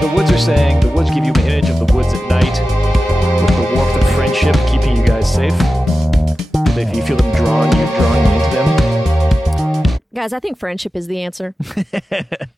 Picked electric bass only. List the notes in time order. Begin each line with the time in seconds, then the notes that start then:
0.17 D#3
0.29 A#2
0.56 D#2
0.96 D#2
1.09 D#3
1.36 D#2
1.62 E2
1.89 F1
2.30 F2
2.42 A#1
2.69 G#1
3.09 F1
3.22 F2
3.49 F2
3.75 F1
3.89 E1
4.01 F1
4.42 F2
4.55 A#1
4.81 G#1
5.22 F1
5.34 F2
5.61 C2
5.88 D#2
6.54 D#3
6.67 A#2
6.93 D#2
7.34 D#2
7.46 D#3
7.73 D#3
7.99 D#2
8.13 D2
8.26 D#2
8.66 D#3
8.79 A#2
9.05 D#2
9.46 D#2
9.59 D#3
9.85 A#1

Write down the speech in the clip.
The woods are saying the woods give you an image of the woods at night, with the warmth of friendship keeping you guys safe. That they, if you feel them drawing you drawing you into them. Guys, I think friendship is the answer.